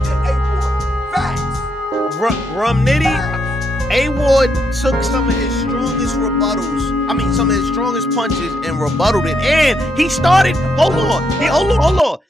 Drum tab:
SH |x--xx--xx--xx--x|x--xx--xx--xx--x|x--xx--xx--xx--x|x--xx--xx--xx--x|
SD |------------o---|------------o---|------------o---|------------o---|
T2 |-------o-------o|----------o----o|-------o-------o|----------o----o|
BD |o---o---o---o---|o---o---o---o---|o---o---o---o---|o---o---o---o---|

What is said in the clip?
than A Ward. Facts. Rum, Rum Nitty, Facts. A Ward took some of his strongest rebuttals. I mean, some of his strongest punches and rebutted it. And he started. Hold on. He hold on. Hold on.